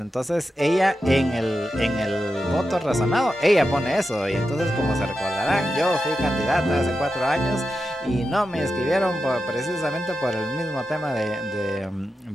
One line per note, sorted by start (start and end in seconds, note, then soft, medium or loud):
0.59 0.79 A4 medium
0.59 0.79 D5 medium
0.82 0.93 A4 medium
0.82 0.92 C5 medium
1.02 1.22 F2 medium
1.02 1.23 F2 medium
1.02 1.22 C3 medium
1.02 1.22 F3 medium
1.02 1.22 A3 soft
1.02 1.22 E4 medium
1.02 2.91 E5 medium
1.02 1.37 G5 medium
1.06 1.37 E5 medium
1.40 1.73 D5 medium
1.40 1.75 F5 medium
1.73 1.93 C2 soft
1.73 1.93 C3 soft
1.73 1.93 F3 soft
1.73 1.93 A3 soft
1.73 1.93 E4 soft
1.73 2.29 C5 medium
1.73 2.34 E5 medium
2.34 2.66 A#4 medium
2.34 2.69 D5 medium
2.43 2.63 F2 soft
2.43 2.64 F2 medium
2.43 2.63 C3 soft
2.43 2.63 F3 soft
2.43 2.63 A3 soft
2.43 2.63 E4 soft
2.68 2.79 A4 soft
2.68 2.78 C5 medium
2.89 3.10 A#1 medium
2.89 3.11 A#1 medium
2.89 3.10 A#2 medium
2.89 3.10 D3 medium
2.89 3.10 F3 medium
2.89 3.10 A#3 medium
2.89 3.10 F4 medium
2.89 3.25 F4 medium
2.89 3.28 A#4 medium
2.89 4.77 F5 medium
3.28 3.94 A#4 soft
3.28 3.93 D5 medium
3.60 3.81 F1 soft
3.60 3.81 F1 medium
3.60 3.81 F2 soft
3.60 3.80 D3 soft
3.60 3.80 F3 soft
3.60 3.81 A#3 soft
3.60 3.81 F4 soft
4.31 4.51 A#1 soft
4.31 4.51 A#1 medium
4.31 4.51 A#2 medium
4.31 4.51 D3 soft
4.31 4.51 F3 soft
4.31 4.51 A#3 soft
4.31 4.51 F4 soft
4.31 4.44 A#4 medium
4.31 4.44 D5 medium
4.54 4.78 A#1 soft
4.54 5.11 C5 medium
4.59 4.66 A1 soft
4.59 5.11 G4 medium
4.66 4.72 A#1 soft
4.72 4.78 B1 medium
4.77 4.97 C2 medium
4.77 4.98 C2 medium
4.77 4.97 C3 medium
4.77 4.97 D3 medium
4.77 4.97 G3 medium
4.77 4.97 C4 medium
4.77 4.97 E4 medium
4.77 6.61 A5 loud
5.16 5.47 E5 medium
5.16 5.51 G5 medium
5.48 5.68 G1 soft
5.48 5.68 G1 medium
5.48 5.68 G2 soft
5.48 5.68 D3 soft
5.48 5.67 G3 soft
5.48 5.68 C4 soft
5.48 5.68 E4 soft
5.48 8.04 C5 medium
5.52 8.05 E5 medium
6.18 6.38 C2 medium
6.18 6.38 C3 medium
6.18 6.38 D3 soft
6.18 6.38 G3 soft
6.18 6.38 C4 soft
6.18 6.38 E4 soft
6.42 6.65 D#2 soft
6.48 6.54 D2 soft
6.54 6.59 D#2 soft
6.59 6.65 E2 medium
6.65 6.85 F2 medium
6.65 6.85 C3 medium
6.65 6.85 F3 medium
6.65 6.85 G3 soft
6.65 6.85 A3 medium
6.65 6.85 F4 medium
6.65 7.13 G5 medium
7.11 7.57 A5 medium
7.35 7.56 C2 soft
7.35 7.55 C3 soft
7.35 7.56 G3 soft
7.35 7.55 A3 soft
7.35 7.56 F4 soft
7.58 8.03 A5 medium
8.06 8.27 C2 soft
8.06 8.27 C3 soft
8.06 8.26 G3 soft
8.06 8.27 A#3 soft
8.06 8.27 E4 soft
8.06 8.51 G5 medium
8.53 8.74 F2 soft
8.53 11.72 F2 soft
8.53 11.72 G3 soft
8.53 11.72 A3 soft
8.53 11.72 F4 soft
8.53 11.71 A5 medium
8.57 11.75 C5 medium